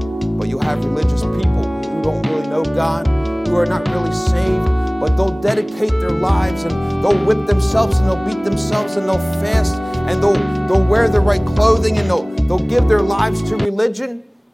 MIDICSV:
0, 0, Header, 1, 6, 480
1, 0, Start_track
1, 0, Key_signature, 2, "major"
1, 0, Tempo, 810811
1, 1806, Time_signature, 4, 2, 24, 8
1, 8084, End_track
2, 0, Start_track
2, 0, Title_t, "String section"
2, 0, Program_c, 0, 48
2, 3726, Note_on_c, 0, 55, 74
2, 3727, Note_on_c, 0, 78, 63
2, 3728, Note_on_c, 0, 76, 66
2, 7303, Note_off_c, 0, 55, 0
2, 7303, Note_off_c, 0, 78, 0
2, 7327, Note_on_c, 0, 85, 72
2, 7328, Note_on_c, 0, 66, 77
2, 8084, Note_off_c, 0, 66, 0
2, 8084, Note_off_c, 0, 76, 0
2, 8084, Note_off_c, 0, 85, 0
2, 8084, End_track
3, 0, Start_track
3, 0, Title_t, "Tenor saxophone"
3, 0, Program_c, 1, 66
3, 365, Note_on_c, 1, 59, 85
3, 822, Note_off_c, 1, 59, 0
3, 850, Note_on_c, 1, 61, 90
3, 1304, Note_off_c, 1, 61, 0
3, 1326, Note_on_c, 1, 61, 90
3, 1564, Note_on_c, 1, 62, 93
3, 1572, Note_off_c, 1, 61, 0
3, 1799, Note_off_c, 1, 62, 0
3, 1803, Note_on_c, 1, 64, 96
3, 2045, Note_on_c, 1, 62, 94
3, 2054, Note_off_c, 1, 64, 0
3, 2287, Note_on_c, 1, 66, 102
3, 2296, Note_off_c, 1, 62, 0
3, 3327, Note_off_c, 1, 66, 0
3, 3486, Note_on_c, 1, 69, 106
3, 3709, Note_off_c, 1, 69, 0
3, 3728, Note_on_c, 1, 64, 104
3, 3968, Note_on_c, 1, 67, 114
3, 3977, Note_off_c, 1, 64, 0
3, 4444, Note_off_c, 1, 67, 0
3, 4448, Note_on_c, 1, 67, 101
3, 4690, Note_on_c, 1, 66, 102
3, 4699, Note_off_c, 1, 67, 0
3, 4931, Note_on_c, 1, 64, 89
3, 4939, Note_off_c, 1, 66, 0
3, 5166, Note_off_c, 1, 64, 0
3, 5170, Note_on_c, 1, 62, 99
3, 5649, Note_on_c, 1, 66, 98
3, 5658, Note_off_c, 1, 62, 0
3, 7088, Note_off_c, 1, 66, 0
3, 8045, Note_on_c, 1, 59, 81
3, 8084, Note_off_c, 1, 59, 0
3, 8084, End_track
4, 0, Start_track
4, 0, Title_t, "Tine electric piano"
4, 0, Program_c, 2, 4
4, 0, Control_c, 2, 64, 127
4, 0, Note_on_c, 2, 57, 81
4, 0, Note_on_c, 2, 61, 75
4, 0, Note_on_c, 2, 64, 74
4, 0, Note_on_c, 2, 66, 94
4, 694, Note_off_c, 2, 57, 0
4, 697, Note_off_c, 2, 61, 0
4, 700, Note_off_c, 2, 64, 0
4, 703, Note_off_c, 2, 66, 0
4, 717, Note_on_c, 2, 57, 84
4, 723, Note_on_c, 2, 73, 72
4, 729, Note_on_c, 2, 64, 73
4, 735, Note_on_c, 2, 66, 92
4, 1773, Note_off_c, 2, 57, 0
4, 1776, Note_off_c, 2, 73, 0
4, 1779, Note_off_c, 2, 64, 0
4, 1782, Note_off_c, 2, 66, 0
4, 1798, Note_on_c, 2, 57, 75
4, 1804, Note_on_c, 2, 73, 68
4, 1810, Note_on_c, 2, 64, 66
4, 1815, Note_on_c, 2, 66, 80
4, 2614, Note_off_c, 2, 57, 0
4, 2617, Note_off_c, 2, 73, 0
4, 2620, Note_off_c, 2, 64, 0
4, 2623, Note_off_c, 2, 66, 0
4, 2638, Note_on_c, 2, 57, 80
4, 2644, Note_on_c, 2, 61, 76
4, 2651, Note_on_c, 2, 64, 76
4, 2656, Note_on_c, 2, 66, 94
4, 3693, Note_off_c, 2, 57, 0
4, 3696, Note_off_c, 2, 61, 0
4, 3700, Note_off_c, 2, 64, 0
4, 3702, Note_off_c, 2, 66, 0
4, 3716, Note_on_c, 2, 55, 82
4, 3722, Note_on_c, 2, 59, 76
4, 3728, Note_on_c, 2, 62, 77
4, 3733, Note_on_c, 2, 78, 91
4, 3734, Control_c, 2, 64, 0
4, 3825, Control_c, 2, 64, 127
4, 4533, Note_off_c, 2, 55, 0
4, 4536, Note_off_c, 2, 59, 0
4, 4539, Note_off_c, 2, 62, 0
4, 4542, Note_off_c, 2, 78, 0
4, 4556, Note_on_c, 2, 55, 76
4, 4562, Note_on_c, 2, 59, 73
4, 4568, Note_on_c, 2, 62, 71
4, 4574, Note_on_c, 2, 66, 84
4, 5612, Note_off_c, 2, 55, 0
4, 5615, Note_off_c, 2, 59, 0
4, 5618, Note_off_c, 2, 62, 0
4, 5621, Note_off_c, 2, 66, 0
4, 5636, Note_on_c, 2, 55, 75
4, 5643, Note_on_c, 2, 59, 71
4, 5648, Note_on_c, 2, 62, 68
4, 5654, Note_on_c, 2, 66, 81
4, 6453, Note_off_c, 2, 55, 0
4, 6456, Note_off_c, 2, 59, 0
4, 6459, Note_off_c, 2, 62, 0
4, 6462, Note_off_c, 2, 66, 0
4, 6479, Note_on_c, 2, 55, 81
4, 6485, Note_on_c, 2, 59, 75
4, 6492, Note_on_c, 2, 62, 72
4, 6497, Note_on_c, 2, 66, 93
4, 7308, Note_off_c, 2, 55, 0
4, 7311, Note_off_c, 2, 59, 0
4, 7314, Note_off_c, 2, 62, 0
4, 7317, Note_off_c, 2, 66, 0
4, 7334, Control_c, 2, 64, 0
4, 7448, Control_c, 2, 64, 127
4, 7559, Note_on_c, 2, 57, 81
4, 7565, Note_on_c, 2, 61, 77
4, 7569, Note_on_c, 2, 64, 78
4, 7576, Note_on_c, 2, 66, 92
4, 8084, Note_off_c, 2, 57, 0
4, 8084, Note_off_c, 2, 61, 0
4, 8084, Note_off_c, 2, 64, 0
4, 8084, Note_off_c, 2, 66, 0
4, 8084, End_track
5, 0, Start_track
5, 0, Title_t, "Fingered electric bass"
5, 0, Program_c, 3, 33
5, 128, Note_on_c, 3, 33, 83
5, 307, Note_off_c, 3, 33, 0
5, 367, Note_on_c, 3, 33, 92
5, 546, Note_off_c, 3, 33, 0
5, 610, Note_on_c, 3, 33, 92
5, 698, Note_off_c, 3, 33, 0
5, 727, Note_on_c, 3, 33, 91
5, 816, Note_off_c, 3, 33, 0
5, 850, Note_on_c, 3, 33, 81
5, 939, Note_off_c, 3, 33, 0
5, 1207, Note_on_c, 3, 33, 95
5, 1296, Note_off_c, 3, 33, 0
5, 1567, Note_on_c, 3, 38, 88
5, 1747, Note_off_c, 3, 38, 0
5, 1809, Note_on_c, 3, 38, 92
5, 1898, Note_off_c, 3, 38, 0
5, 2046, Note_on_c, 3, 33, 80
5, 2226, Note_off_c, 3, 33, 0
5, 2285, Note_on_c, 3, 33, 93
5, 2465, Note_off_c, 3, 33, 0
5, 2527, Note_on_c, 3, 33, 93
5, 2617, Note_off_c, 3, 33, 0
5, 2645, Note_on_c, 3, 33, 88
5, 2735, Note_off_c, 3, 33, 0
5, 3605, Note_on_c, 3, 38, 91
5, 3695, Note_off_c, 3, 38, 0
5, 3724, Note_on_c, 3, 40, 95
5, 3815, Note_off_c, 3, 40, 0
5, 3967, Note_on_c, 3, 28, 84
5, 4147, Note_off_c, 3, 28, 0
5, 4205, Note_on_c, 3, 38, 90
5, 4385, Note_off_c, 3, 38, 0
5, 4447, Note_on_c, 3, 35, 92
5, 4537, Note_off_c, 3, 35, 0
5, 4565, Note_on_c, 3, 28, 91
5, 4655, Note_off_c, 3, 28, 0
5, 4691, Note_on_c, 3, 35, 81
5, 4779, Note_off_c, 3, 35, 0
5, 5047, Note_on_c, 3, 38, 93
5, 5136, Note_off_c, 3, 38, 0
5, 5407, Note_on_c, 3, 40, 92
5, 5586, Note_off_c, 3, 40, 0
5, 5643, Note_on_c, 3, 40, 98
5, 5735, Note_off_c, 3, 40, 0
5, 5886, Note_on_c, 3, 28, 86
5, 6066, Note_off_c, 3, 28, 0
5, 6128, Note_on_c, 3, 38, 93
5, 6307, Note_off_c, 3, 38, 0
5, 6362, Note_on_c, 3, 35, 92
5, 6454, Note_off_c, 3, 35, 0
5, 6486, Note_on_c, 3, 28, 94
5, 6852, Note_off_c, 3, 28, 0
5, 6852, Note_on_c, 3, 40, 97
5, 7161, Note_off_c, 3, 40, 0
5, 7330, Note_on_c, 3, 38, 89
5, 7418, Note_off_c, 3, 38, 0
5, 7447, Note_on_c, 3, 38, 96
5, 7536, Note_off_c, 3, 38, 0
5, 7570, Note_on_c, 3, 38, 94
5, 7658, Note_off_c, 3, 38, 0
5, 7806, Note_on_c, 3, 33, 88
5, 7986, Note_off_c, 3, 33, 0
5, 8047, Note_on_c, 3, 33, 91
5, 8084, Note_off_c, 3, 33, 0
5, 8084, End_track
6, 0, Start_track
6, 0, Title_t, "Drums"
6, 6, Note_on_c, 9, 42, 39
6, 65, Note_off_c, 9, 42, 0
6, 126, Note_on_c, 9, 42, 86
6, 185, Note_off_c, 9, 42, 0
6, 247, Note_on_c, 9, 42, 38
6, 306, Note_off_c, 9, 42, 0
6, 367, Note_on_c, 9, 38, 117
6, 367, Note_on_c, 9, 42, 65
6, 426, Note_off_c, 9, 38, 0
6, 426, Note_off_c, 9, 42, 0
6, 488, Note_on_c, 9, 42, 37
6, 548, Note_off_c, 9, 42, 0
6, 607, Note_on_c, 9, 42, 86
6, 610, Note_on_c, 9, 36, 109
6, 666, Note_off_c, 9, 42, 0
6, 669, Note_off_c, 9, 36, 0
6, 728, Note_on_c, 9, 42, 40
6, 787, Note_off_c, 9, 42, 0
6, 846, Note_on_c, 9, 42, 62
6, 851, Note_on_c, 9, 36, 127
6, 905, Note_off_c, 9, 42, 0
6, 910, Note_off_c, 9, 36, 0
6, 968, Note_on_c, 9, 42, 39
6, 1027, Note_off_c, 9, 42, 0
6, 1086, Note_on_c, 9, 42, 90
6, 1145, Note_off_c, 9, 42, 0
6, 1207, Note_on_c, 9, 42, 40
6, 1266, Note_off_c, 9, 42, 0
6, 1325, Note_on_c, 9, 38, 117
6, 1325, Note_on_c, 9, 42, 65
6, 1385, Note_off_c, 9, 38, 0
6, 1385, Note_off_c, 9, 42, 0
6, 1446, Note_on_c, 9, 42, 37
6, 1505, Note_off_c, 9, 42, 0
6, 1565, Note_on_c, 9, 42, 92
6, 1625, Note_off_c, 9, 42, 0
6, 1686, Note_on_c, 9, 42, 38
6, 1745, Note_off_c, 9, 42, 0
6, 1806, Note_on_c, 9, 42, 62
6, 1808, Note_on_c, 9, 36, 108
6, 1865, Note_off_c, 9, 42, 0
6, 1867, Note_off_c, 9, 36, 0
6, 1926, Note_on_c, 9, 42, 36
6, 1985, Note_off_c, 9, 42, 0
6, 2044, Note_on_c, 9, 42, 85
6, 2104, Note_off_c, 9, 42, 0
6, 2166, Note_on_c, 9, 42, 38
6, 2225, Note_off_c, 9, 42, 0
6, 2283, Note_on_c, 9, 38, 121
6, 2283, Note_on_c, 9, 42, 60
6, 2342, Note_off_c, 9, 38, 0
6, 2342, Note_off_c, 9, 42, 0
6, 2405, Note_on_c, 9, 42, 36
6, 2464, Note_off_c, 9, 42, 0
6, 2524, Note_on_c, 9, 42, 83
6, 2526, Note_on_c, 9, 36, 108
6, 2583, Note_off_c, 9, 42, 0
6, 2586, Note_off_c, 9, 36, 0
6, 2645, Note_on_c, 9, 42, 40
6, 2704, Note_off_c, 9, 42, 0
6, 2762, Note_on_c, 9, 36, 111
6, 2764, Note_on_c, 9, 42, 60
6, 2821, Note_off_c, 9, 36, 0
6, 2824, Note_off_c, 9, 42, 0
6, 2885, Note_on_c, 9, 42, 37
6, 2944, Note_off_c, 9, 42, 0
6, 3003, Note_on_c, 9, 42, 90
6, 3007, Note_on_c, 9, 36, 101
6, 3062, Note_off_c, 9, 42, 0
6, 3066, Note_off_c, 9, 36, 0
6, 3125, Note_on_c, 9, 42, 38
6, 3184, Note_off_c, 9, 42, 0
6, 3245, Note_on_c, 9, 38, 116
6, 3245, Note_on_c, 9, 42, 60
6, 3304, Note_off_c, 9, 38, 0
6, 3304, Note_off_c, 9, 42, 0
6, 3365, Note_on_c, 9, 42, 36
6, 3424, Note_off_c, 9, 42, 0
6, 3485, Note_on_c, 9, 42, 86
6, 3486, Note_on_c, 9, 36, 60
6, 3544, Note_off_c, 9, 42, 0
6, 3546, Note_off_c, 9, 36, 0
6, 3607, Note_on_c, 9, 42, 37
6, 3666, Note_off_c, 9, 42, 0
6, 3724, Note_on_c, 9, 42, 59
6, 3725, Note_on_c, 9, 36, 109
6, 3784, Note_off_c, 9, 36, 0
6, 3784, Note_off_c, 9, 42, 0
6, 3846, Note_on_c, 9, 42, 36
6, 3905, Note_off_c, 9, 42, 0
6, 3966, Note_on_c, 9, 42, 84
6, 4025, Note_off_c, 9, 42, 0
6, 4086, Note_on_c, 9, 42, 37
6, 4146, Note_off_c, 9, 42, 0
6, 4205, Note_on_c, 9, 38, 113
6, 4205, Note_on_c, 9, 42, 62
6, 4265, Note_off_c, 9, 38, 0
6, 4265, Note_off_c, 9, 42, 0
6, 4325, Note_on_c, 9, 42, 36
6, 4384, Note_off_c, 9, 42, 0
6, 4445, Note_on_c, 9, 42, 78
6, 4447, Note_on_c, 9, 36, 102
6, 4504, Note_off_c, 9, 42, 0
6, 4506, Note_off_c, 9, 36, 0
6, 4566, Note_on_c, 9, 42, 36
6, 4625, Note_off_c, 9, 42, 0
6, 4684, Note_on_c, 9, 42, 59
6, 4690, Note_on_c, 9, 36, 118
6, 4743, Note_off_c, 9, 42, 0
6, 4750, Note_off_c, 9, 36, 0
6, 4806, Note_on_c, 9, 42, 37
6, 4865, Note_off_c, 9, 42, 0
6, 4925, Note_on_c, 9, 42, 88
6, 4984, Note_off_c, 9, 42, 0
6, 5046, Note_on_c, 9, 42, 37
6, 5106, Note_off_c, 9, 42, 0
6, 5165, Note_on_c, 9, 38, 113
6, 5165, Note_on_c, 9, 42, 58
6, 5224, Note_off_c, 9, 38, 0
6, 5224, Note_off_c, 9, 42, 0
6, 5286, Note_on_c, 9, 42, 37
6, 5345, Note_off_c, 9, 42, 0
6, 5405, Note_on_c, 9, 42, 84
6, 5464, Note_off_c, 9, 42, 0
6, 5525, Note_on_c, 9, 42, 35
6, 5584, Note_off_c, 9, 42, 0
6, 5643, Note_on_c, 9, 36, 94
6, 5645, Note_on_c, 9, 42, 60
6, 5702, Note_off_c, 9, 36, 0
6, 5704, Note_off_c, 9, 42, 0
6, 5765, Note_on_c, 9, 42, 35
6, 5825, Note_off_c, 9, 42, 0
6, 5884, Note_on_c, 9, 42, 82
6, 5944, Note_off_c, 9, 42, 0
6, 6005, Note_on_c, 9, 42, 36
6, 6064, Note_off_c, 9, 42, 0
6, 6125, Note_on_c, 9, 38, 113
6, 6125, Note_on_c, 9, 42, 62
6, 6184, Note_off_c, 9, 38, 0
6, 6184, Note_off_c, 9, 42, 0
6, 6246, Note_on_c, 9, 42, 37
6, 6306, Note_off_c, 9, 42, 0
6, 6361, Note_on_c, 9, 36, 92
6, 6366, Note_on_c, 9, 42, 79
6, 6421, Note_off_c, 9, 36, 0
6, 6425, Note_off_c, 9, 42, 0
6, 6487, Note_on_c, 9, 42, 36
6, 6546, Note_off_c, 9, 42, 0
6, 6607, Note_on_c, 9, 36, 112
6, 6607, Note_on_c, 9, 42, 59
6, 6666, Note_off_c, 9, 36, 0
6, 6666, Note_off_c, 9, 42, 0
6, 6726, Note_on_c, 9, 42, 37
6, 6785, Note_off_c, 9, 42, 0
6, 6846, Note_on_c, 9, 42, 86
6, 6851, Note_on_c, 9, 36, 96
6, 6905, Note_off_c, 9, 42, 0
6, 6910, Note_off_c, 9, 36, 0
6, 6966, Note_on_c, 9, 42, 36
6, 7025, Note_off_c, 9, 42, 0
6, 7086, Note_on_c, 9, 38, 110
6, 7086, Note_on_c, 9, 42, 61
6, 7145, Note_off_c, 9, 38, 0
6, 7145, Note_off_c, 9, 42, 0
6, 7207, Note_on_c, 9, 42, 37
6, 7266, Note_off_c, 9, 42, 0
6, 7327, Note_on_c, 9, 42, 82
6, 7330, Note_on_c, 9, 36, 60
6, 7386, Note_off_c, 9, 42, 0
6, 7389, Note_off_c, 9, 36, 0
6, 7448, Note_on_c, 9, 42, 35
6, 7508, Note_off_c, 9, 42, 0
6, 7567, Note_on_c, 9, 42, 62
6, 7569, Note_on_c, 9, 36, 106
6, 7627, Note_off_c, 9, 42, 0
6, 7628, Note_off_c, 9, 36, 0
6, 7689, Note_on_c, 9, 42, 36
6, 7749, Note_off_c, 9, 42, 0
6, 7808, Note_on_c, 9, 42, 86
6, 7867, Note_off_c, 9, 42, 0
6, 7929, Note_on_c, 9, 42, 39
6, 7988, Note_off_c, 9, 42, 0
6, 8048, Note_on_c, 9, 38, 114
6, 8048, Note_on_c, 9, 42, 62
6, 8084, Note_off_c, 9, 38, 0
6, 8084, Note_off_c, 9, 42, 0
6, 8084, End_track
0, 0, End_of_file